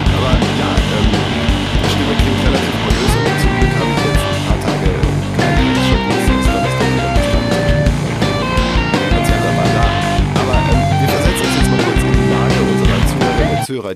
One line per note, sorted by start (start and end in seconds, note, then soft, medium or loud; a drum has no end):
0.06 0.19 G1 medium
0.06 0.24 G2 loud
0.06 0.24 D3 loud
0.06 0.25 G3 loud
0.06 0.25 A#3 loud
0.06 0.26 D4 loud
0.06 kick loud
0.06 open hi-hat medium
0.24 0.37 G1 medium
0.24 0.42 G2 medium
0.24 0.42 D3 medium
0.24 0.42 G3 medium
0.24 0.43 A#3 medium
0.24 0.44 D4 medium
0.33 kick medium
0.42 0.54 G1 medium
0.42 0.59 G2 medium
0.42 0.59 D3 loud
0.42 0.60 G3 loud
0.42 0.60 A#3 loud
0.42 0.61 D4 loud
0.42 snare loud
0.42 open hi-hat medium
0.59 0.72 G1 medium
0.59 0.76 G2 medium
0.59 0.77 D3 medium
0.59 0.77 G3 loud
0.59 0.78 A#3 medium
0.59 0.79 D4 medium
0.77 1.03 G1 medium
0.77 0.93 G2 loud
0.77 0.93 D3 medium
0.77 0.94 G3 medium
0.77 0.95 A#3 loud
0.77 0.96 D4 loud
0.77 kick loud
0.77 open hi-hat medium
0.94 1.11 G2 medium
0.94 1.12 D3 medium
0.94 1.12 G3 medium
0.94 1.13 A#3 medium
0.94 1.14 D4 loud
1.04 kick medium
1.13 1.26 G1 medium
1.13 1.29 G2 medium
1.13 1.29 D3 medium
1.13 1.29 G3 medium
1.13 1.30 A#3 medium
1.13 1.31 D4 medium
1.13 snare loud
1.13 open hi-hat medium
1.30 1.43 D2 medium
1.30 1.47 G2 medium
1.30 1.47 D3 medium
1.30 1.48 G3 medium
1.30 1.48 A#3 loud
1.30 1.48 D4 medium
1.48 1.61 G1 medium
1.48 1.64 G2 medium
1.48 1.65 D3 medium
1.48 1.65 G3 medium
1.48 1.65 A#3 loud
1.48 1.66 D4 loud
1.48 kick loud
1.48 open hi-hat medium
1.65 1.78 G1 medium
1.65 1.82 G2 medium
1.65 1.83 D3 medium
1.65 1.83 G3 medium
1.65 1.83 A#3 medium
1.65 1.84 D4 medium
1.75 kick medium
1.83 2.09 G1 medium
1.83 2.01 G2 loud
1.83 2.02 D3 loud
1.83 2.02 G3 loud
1.83 2.02 A#3 loud
1.83 2.02 D4 loud
1.83 snare loud
1.83 open hi-hat medium
2.02 2.17 G2 medium
2.02 2.19 D3 medium
2.02 2.18 G3 medium
2.02 2.19 A#3 loud
2.02 2.20 D4 medium
2.19 2.45 G1 loud
2.19 2.36 G2 medium
2.19 2.36 D3 medium
2.19 2.37 G3 medium
2.19 2.37 A#3 medium
2.19 2.37 D4 loud
2.19 kick loud
2.19 open hi-hat medium
2.37 2.54 G2 medium
2.37 2.55 D3 medium
2.37 2.55 G3 medium
2.37 2.55 A#3 loud
2.37 2.56 D4 loud
2.46 kick medium
2.54 2.68 F2 medium
2.54 2.71 G2 medium
2.54 2.72 D3 medium
2.54 2.72 G3 medium
2.54 2.72 A#3 medium
2.54 2.73 D4 medium
2.54 snare loud
2.54 open hi-hat medium
2.72 2.86 A1 medium
2.72 2.89 G2 medium
2.72 2.89 D3 medium
2.72 2.90 G3 medium
2.72 2.90 A#3 medium
2.72 2.90 D4 medium
2.90 3.19 A#1 medium
2.90 3.07 A#2 medium
2.90 3.07 D3 medium
2.90 3.08 F3 medium
2.90 kick loud
2.90 crash loud
3.08 3.25 A#2 medium
3.08 3.25 D3 medium
3.08 3.26 A#4 loud
3.08 kick medium
3.26 3.40 G2 medium
3.26 3.43 A#2 medium
3.26 3.43 D3 loud
3.26 3.78 G4 medium
3.26 snare loud
3.26 open hi-hat medium
3.44 3.58 A#1 medium
3.44 3.60 A#2 medium
3.44 3.61 D3 medium
3.44 kick medium
3.62 3.76 A#1 medium
3.62 3.78 A#2 medium
3.62 3.78 D3 medium
3.62 kick loud
3.62 open hi-hat medium
3.79 3.93 A#1 medium
3.79 3.95 A#2 medium
3.79 3.96 D3 medium
3.79 3.97 A#4 medium
3.97 4.11 A#1 loud
3.97 4.13 A#2 medium
3.97 4.13 D3 medium
3.97 4.15 D5 medium
3.97 snare loud
3.97 open hi-hat medium
4.14 4.29 G1 medium
4.14 4.32 G2 medium
4.14 4.32 D3 loud
4.14 4.32 G3 loud
4.14 4.33 D5 medium
4.14 kick loud
4.32 4.46 G1 medium
4.32 4.49 G2 medium
4.32 4.49 D3 medium
4.32 4.50 G3 loud
4.32 open hi-hat medium
4.50 4.64 G1 medium
4.50 4.66 G2 medium
4.50 4.66 D3 medium
4.50 kick medium
4.67 4.82 G1 medium
4.67 4.84 G2 medium
4.67 4.84 D3 medium
4.67 snare loud
4.67 open hi-hat medium
4.85 5.00 C2 medium
4.85 5.02 G2 medium
4.85 5.02 D3 medium
4.85 kick medium
5.03 5.18 G1 medium
5.03 5.20 G2 medium
5.03 5.20 D3 medium
5.03 kick loud
5.03 open hi-hat medium
5.21 5.35 G1 medium
5.21 5.38 G2 medium
5.21 5.38 D3 medium
5.38 5.53 B1 medium
5.38 5.55 G2 medium
5.38 5.55 D3 medium
5.38 snare loud
5.38 open hi-hat medium
5.43 5.58 F4 loud
5.56 5.71 C2 medium
5.56 5.73 C3 loud
5.56 5.74 G3 medium
5.56 5.74 C4 loud
5.56 5.77 A#4 medium
5.56 kick loud
5.73 6.03 C2 medium
5.73 5.91 C3 medium
5.73 5.91 G3 medium
5.73 5.92 C4 medium
5.73 5.93 C5 medium
5.73 crash loud
5.92 6.09 C3 medium
5.92 6.09 G3 medium
5.92 6.11 A#4 medium
5.92 kick medium
6.09 6.24 A#2 medium
6.09 6.26 C3 medium
6.09 6.26 G3 medium
6.09 snare loud
6.09 open hi-hat medium
6.14 6.29 G4 medium
6.27 6.42 C2 loud
6.27 6.44 C3 medium
6.27 6.44 G3 medium
6.27 6.46 C5 medium
6.27 kick medium
6.45 6.60 C2 medium
6.45 6.62 C3 medium
6.45 6.62 G3 medium
6.45 6.64 F5 medium
6.45 kick loud
6.45 open hi-hat medium
6.63 6.77 C2 medium
6.63 6.79 C3 medium
6.63 6.79 G3 medium
6.63 6.82 C5 medium
6.80 6.96 C2 medium
6.80 6.97 C3 medium
6.80 6.97 G3 medium
6.80 6.99 A#4 loud
6.80 snare loud
6.80 open hi-hat medium
6.99 7.13 C2 medium
6.99 7.15 C3 medium
6.99 7.15 G3 medium
6.99 7.17 F5 medium
7.15 7.30 A#1 medium
7.15 7.33 A#2 medium
7.15 7.32 D3 loud
7.15 7.33 G3 loud
7.15 7.86 D5 loud
7.15 kick loud
7.15 open hi-hat medium
7.33 7.48 A#1 medium
7.33 7.50 A#2 medium
7.33 7.50 D3 medium
7.33 kick medium
7.51 7.66 A#1 medium
7.51 7.68 A#2 medium
7.51 7.68 D3 medium
7.51 snare loud
7.51 open hi-hat medium
7.69 7.83 D#2 loud
7.69 7.85 A#2 medium
7.69 7.86 D3 medium
7.69 kick medium
7.86 8.01 A#1 loud
7.86 8.03 A#2 medium
7.86 8.03 D3 medium
7.86 kick loud
7.86 open hi-hat medium
8.05 8.19 A#1 medium
8.05 8.22 A#2 medium
8.05 8.22 D3 loud
8.22 8.37 G1 medium
8.22 8.38 A#2 medium
8.22 8.39 D3 medium
8.22 8.42 D5 loud
8.22 snare loud
8.22 open hi-hat medium
8.39 8.55 A#1 medium
8.39 8.56 A#2 medium
8.39 8.56 D3 medium
8.39 8.76 C5 medium
8.57 8.87 A#1 medium
8.57 8.74 A#2 medium
8.57 8.74 D3 medium
8.57 8.75 F3 loud
8.57 kick loud
8.57 crash medium
8.75 8.92 A#2 medium
8.75 8.92 D3 medium
8.75 8.96 A#4 medium
8.75 kick medium
8.93 9.08 G2 medium
8.93 9.10 A#2 medium
8.93 9.10 D3 medium
8.93 9.12 C5 medium
8.93 snare loud
8.93 open hi-hat medium
9.11 9.26 A#1 medium
9.11 9.27 A#2 medium
9.11 9.28 D3 medium
9.11 10.15 F4 loud
9.11 kick medium
9.29 9.44 A#1 medium
9.29 9.45 A#2 medium
9.29 9.45 D3 medium
9.29 kick loud
9.29 open hi-hat medium
9.47 9.61 A#1 medium
9.47 9.64 A#2 medium
9.47 9.64 D3 medium
9.65 9.79 A#1 loud
9.65 9.81 A#2 medium
9.65 9.81 D3 medium
9.65 snare loud
9.65 open hi-hat medium
9.83 9.97 G1 medium
9.83 9.99 G2 medium
9.83 9.99 D3 medium
9.83 10.00 G3 loud
9.83 kick loud
10.00 10.15 G1 medium
10.00 10.17 G2 loud
10.00 10.17 D3 medium
10.00 10.18 G3 loud
10.00 open hi-hat medium
10.18 10.33 G1 medium
10.18 10.35 G2 medium
10.18 10.35 D3 medium
10.18 kick loud
10.36 10.51 G1 medium
10.36 10.53 G2 medium
10.36 10.53 D3 medium
10.36 snare loud
10.36 open hi-hat medium
10.54 10.69 C2 medium
10.54 10.71 G2 medium
10.54 10.71 D3 medium
10.54 10.72 A#5 loud
10.54 kick medium
10.72 10.86 G1 loud
10.72 10.88 G2 medium
10.72 10.88 D3 medium
10.72 10.90 F5 loud
10.72 kick loud
10.72 open hi-hat medium
10.89 11.04 G1 loud
10.89 11.06 G2 medium
10.89 11.06 D3 medium
10.89 11.08 G5 loud
11.07 11.21 F1 loud
11.07 11.24 G2 medium
11.07 11.24 D3 medium
11.07 11.26 D5 medium
11.07 snare loud
11.07 open hi-hat medium
11.25 11.40 C2 medium
11.25 11.42 C3 loud
11.25 11.43 G3 loud
11.25 11.43 C4 medium
11.25 11.44 A#4 medium
11.25 kick loud
11.42 11.71 C2 medium
11.42 11.59 C3 loud
11.42 11.59 G3 loud
11.42 11.60 C4 loud
11.42 11.61 F4 medium
11.42 crash loud
11.60 11.76 C3 medium
11.60 11.77 G3 medium
11.60 11.78 G4 medium
11.60 kick medium
11.78 11.93 A#2 medium
11.78 11.95 C3 medium
11.78 11.95 G3 loud
11.78 12.84 G4 loud
11.78 snare loud
11.78 open hi-hat medium
11.96 12.11 C2 loud
11.96 12.12 C3 medium
11.96 12.12 G3 medium
11.96 kick medium
12.14 12.28 C2 medium
12.14 12.30 C3 medium
12.14 12.30 G3 medium
12.14 kick loud
12.14 open hi-hat medium
12.32 12.47 C2 medium
12.32 12.48 C3 medium
12.32 12.48 G3 medium
12.49 12.64 C2 medium
12.49 12.66 C3 medium
12.49 12.67 G3 medium
12.49 snare loud
12.49 open hi-hat medium
12.67 12.81 C2 medium
12.67 12.84 C3 medium
12.67 12.84 G3 medium
12.84 12.99 A#1 medium
12.84 13.01 A#2 medium
12.84 13.01 D3 medium
12.84 13.02 G3 loud
12.84 kick loud
12.84 open hi-hat medium
13.03 13.17 A#1 medium
13.03 13.19 A#2 medium
13.03 13.19 D3 medium
13.03 kick medium
13.21 13.35 A#1 medium
13.21 13.37 A#2 medium
13.21 13.37 D3 medium
13.21 13.39 G5 medium
13.21 snare loud
13.21 open hi-hat medium
13.38 13.53 D#2 medium
13.38 13.55 A#2 medium
13.38 13.55 D3 medium
13.38 13.57 F5 loud
13.38 kick medium
13.56 13.66 A#2 medium
13.56 13.66 D3 medium
13.56 13.66 G5 medium